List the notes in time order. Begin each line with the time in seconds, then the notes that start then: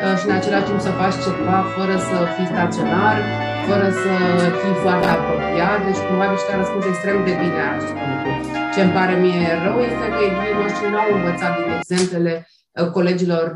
Already playing: C4 D#5 G5
0.25 A1 A2 E3 A3 C#4 G4 C#5
0.30 F#5
0.53 E1 E2 E3 A3 C#4
0.58 G4
0.85 C#5 E5
1.33 F#4
1.38 A1 A2 E3 A3 C#4 E4 G4
1.94 E1 E2 E3 A3 C#4 G4
2.25 F#5 A5
2.49 A1 A2 D3 A3 C4 E4 F#4
2.54 A5 C6
2.75 D3 A3 B5
2.80 A1 A2 C4 F#4
2.85 F#5 A5
3.02 C#4
3.09 D4
3.39 F#5 A5
3.64 A1 A2 D3 A3 C4 F#4 D5
3.68 F#5
3.96 C5 E5
4.21 A1 A2 D3 A3 C4 F#4
4.53 B4 D5
4.78 G1 G2 D3 G3 B3 G4
5.07 D2 D3 G3 B3
5.11 G4
5.38 D5 F5
5.66 C5 D#5
5.93 G1 G2 D3 G3 B3 G4 B4 D5
6.51 D2 D3 G3 B3 G4
6.82 C5 D#5
7.08 C2 C3 D#3 A#3 C4 G4
7.35 G1 G2 D#3 A#3 C4 G4 D#5 G5
7.68 D#4
7.95 F5 G#5
8.24 C2 C3 D#3 A#3 C4 G4 G5 A#5
8.54 F5 G#5
8.82 G1 G2 D#3 A#3 C4 G4
9.10 D#5 G5
9.39 F2 D#3 F3 G#3 C4 F4 F5 G#5
9.54 F5 G#5
9.65 C2 C3 D#3 G#3 C4
9.69 F4
9.82 D#5 G5
10.11 D5 F5
10.39 D#5 G5
10.52 F2 D#3 F3 G#3 C4 F4
10.83 F5 G#5
10.96 C5 D#5
11.09 C2 C3 D#3 G#3 C4 F4
11.40 D5 F5
11.66 F2 D3 F3 G#3 C4 F4 G#4 F5 G#5